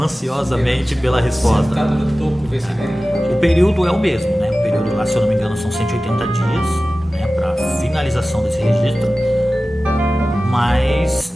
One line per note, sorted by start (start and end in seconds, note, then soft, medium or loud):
0.38 1.37 C2 medium
1.08 1.42 A#3 medium
1.08 1.41 D4 soft
1.08 1.43 D#4 soft
1.08 1.43 G4 medium
1.41 2.40 D2 medium
1.41 1.61 A3 medium
1.41 1.61 C4 soft
1.41 1.61 D4 soft
1.41 1.62 F4 medium
1.75 2.27 A3 soft
1.75 2.27 C4 soft
1.75 2.28 D4 soft
1.75 2.28 G4 medium
2.44 3.43 A#1 medium
2.78 2.98 G#3 medium
2.78 2.98 C4 medium
2.78 2.98 D4 medium
2.78 2.99 G4 medium
3.02 3.07 D5 medium
3.12 3.32 G#3 medium
3.12 3.32 C4 medium
3.12 3.33 D4 medium
3.12 3.33 G4 medium
3.12 3.46 C5 medium
3.46 4.45 D#2 medium
3.46 3.83 D#5 medium
3.84 4.15 C#5 medium
4.18 4.49 C5 medium
4.49 5.48 A#1 medium
4.49 4.71 D5 medium
4.71 5.16 G#3 medium
4.71 5.16 C4 medium
4.71 5.16 D4 medium
4.71 5.17 G4 medium
4.75 4.86 A#4 medium
4.87 5.05 C5 medium
5.08 5.33 C5 medium
5.33 5.41 G4 soft
5.42 6.05 G#4 medium
5.52 6.17 F1 medium
5.73 6.09 F4 medium
6.07 6.20 G#3 medium
6.07 6.20 C4 medium
6.07 6.20 D4 medium
6.07 6.22 G4 medium
6.07 6.21 G4 medium
6.20 6.53 A#1 medium
6.20 6.44 G#4 medium
6.41 6.86 G3 medium
6.41 6.87 C4 soft
6.41 6.87 C#4 soft
6.41 6.87 F4 medium
6.41 6.55 A#4 medium
6.55 7.54 D#2 medium
6.55 6.97 G4 medium
7.13 7.25 C#5 medium
7.24 7.59 C5 medium
7.58 8.57 D#2 medium
7.58 7.77 G3 medium
7.58 7.78 C4 medium
7.58 7.78 C#4 medium
7.58 7.79 F4 medium
7.58 7.90 D#5 loud
7.93 8.28 C#5 medium
8.29 8.60 C5 medium
8.61 9.60 A#1 medium
8.61 9.56 G#3 medium
8.61 9.56 C4 medium
8.61 9.57 D4 medium
8.61 9.57 G4 medium
8.61 8.82 D5 medium
8.83 8.95 A#4 medium
8.95 9.05 C5 medium
9.17 9.52 C5 medium
9.52 10.16 A4 medium
9.64 10.28 D2 medium
9.85 10.17 A3 medium
9.85 10.18 C4 medium
9.85 10.18 D4 medium
9.85 10.18 F4 medium
9.85 9.97 G4 medium
9.99 10.18 F4 medium
10.19 10.31 G#3 medium
10.19 10.31 B3 medium
10.19 10.31 D4 medium
10.19 10.34 F4 medium
10.19 10.32 F4 medium
10.31 10.64 G1 medium
10.31 10.60 G4 medium
10.66 11.21 C2 medium
10.66 11.19 C5 medium
10.86 11.21 A#3 medium
10.86 11.21 D4 medium
10.86 11.21 D#4 medium
10.86 11.21 G4 medium